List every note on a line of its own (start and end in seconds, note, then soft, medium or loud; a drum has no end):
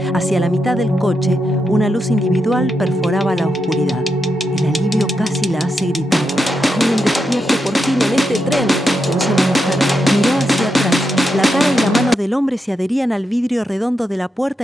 0.00 6.08 C#3 medium
0.00 6.08 F#3 medium
0.00 6.08 F#4 medium
0.00 0.61 C#5 medium
0.12 closed hi-hat medium
0.29 closed hi-hat medium
0.47 closed hi-hat medium
0.64 6.10 A4 medium
0.64 closed hi-hat medium
0.81 closed hi-hat medium
0.89 closed hi-hat soft
0.98 closed hi-hat medium
1.15 closed hi-hat medium
1.32 closed hi-hat medium
1.49 closed hi-hat medium
1.67 closed hi-hat medium
1.84 closed hi-hat medium
2.01 closed hi-hat medium
2.18 closed hi-hat medium
2.27 closed hi-hat soft
2.35 closed hi-hat medium
2.52 closed hi-hat medium
2.69 closed hi-hat medium
2.87 closed hi-hat medium
3.04 closed hi-hat medium
3.21 closed hi-hat medium
3.38 closed hi-hat medium
3.55 closed hi-hat medium
3.64 closed hi-hat soft
3.72 closed hi-hat medium
3.89 closed hi-hat medium
4.06 closed hi-hat medium
4.24 closed hi-hat medium
4.41 closed hi-hat loud
4.58 closed hi-hat medium
4.75 closed hi-hat medium
4.92 closed hi-hat medium
5.01 closed hi-hat soft
5.09 closed hi-hat medium
5.26 closed hi-hat medium
5.35 closed hi-hat soft
5.44 closed hi-hat medium
5.61 closed hi-hat medium
5.78 closed hi-hat loud
5.95 closed hi-hat medium
6.12 6.62 F#1 loud
6.12 12.14 C#3 medium
6.12 12.14 F#3 medium
6.12 11.57 F#4 medium
6.12 11.59 C#5 medium
6.12 snare soft
6.12 closed hi-hat medium
6.29 closed hi-hat medium
6.38 snare soft
6.38 closed hi-hat soft
6.46 snare loud
6.46 closed hi-hat medium
6.63 7.99 E1 loud
6.63 snare medium
6.63 closed hi-hat medium
6.81 snare soft
6.81 closed hi-hat medium
6.89 snare soft
6.98 closed hi-hat medium
7.06 snare medium
7.06 snare soft
7.15 snare loud
7.15 closed hi-hat medium
7.15 closed hi-hat loud
7.32 closed hi-hat medium
7.32 open hi-hat medium
7.49 snare medium
7.49 closed hi-hat medium
7.58 snare soft
7.66 closed hi-hat medium
7.75 snare soft
7.75 closed hi-hat soft
7.84 snare loud
7.84 closed hi-hat medium
8.00 8.51 C#2 loud
8.00 snare medium
8.00 closed hi-hat medium
8.18 snare medium
8.18 closed hi-hat medium
8.18 closed hi-hat loud
8.35 closed hi-hat medium
8.52 8.85 A1 medium
8.52 snare loud
8.52 closed hi-hat loud
8.52 closed hi-hat medium
8.69 snare medium
8.69 closed hi-hat medium
8.86 9.37 F#1 loud
8.86 snare medium
8.86 closed hi-hat medium
8.86 closed hi-hat loud
9.04 closed hi-hat medium
9.12 closed hi-hat soft
9.21 snare loud
9.21 closed hi-hat medium
9.38 10.74 E1 medium
9.38 snare medium
9.38 closed hi-hat medium
9.55 snare medium
9.55 closed hi-hat loud
9.55 closed hi-hat medium
9.64 snare soft
9.71 closed hi-hat medium
9.81 snare medium
9.89 snare loud
9.89 closed hi-hat loud
9.89 closed hi-hat medium
10.07 snare medium
10.07 closed hi-hat medium
10.07 open hi-hat medium
10.23 snare medium
10.23 closed hi-hat medium
10.33 snare soft
10.41 closed hi-hat medium
10.49 snare medium
10.49 closed hi-hat soft
10.58 snare loud
10.58 closed hi-hat medium
10.75 11.35 F#1 loud
10.75 snare medium
10.75 closed hi-hat medium
10.84 closed hi-hat soft
10.92 snare medium
10.92 closed hi-hat medium
11.01 snare loud
11.01 closed hi-hat medium
11.09 closed hi-hat medium
11.17 snare medium
11.17 closed hi-hat medium
11.26 snare loud
11.26 closed hi-hat medium
11.35 11.59 F1 loud
11.44 snare medium
11.44 closed hi-hat medium
11.61 12.11 F#1 loud
11.61 12.14 E4 medium
11.61 12.14 A4 medium
11.61 snare medium
11.61 closed hi-hat medium
11.78 snare medium
11.78 closed hi-hat medium
11.87 closed hi-hat soft
11.95 snare loud
11.95 snare medium
11.95 closed hi-hat medium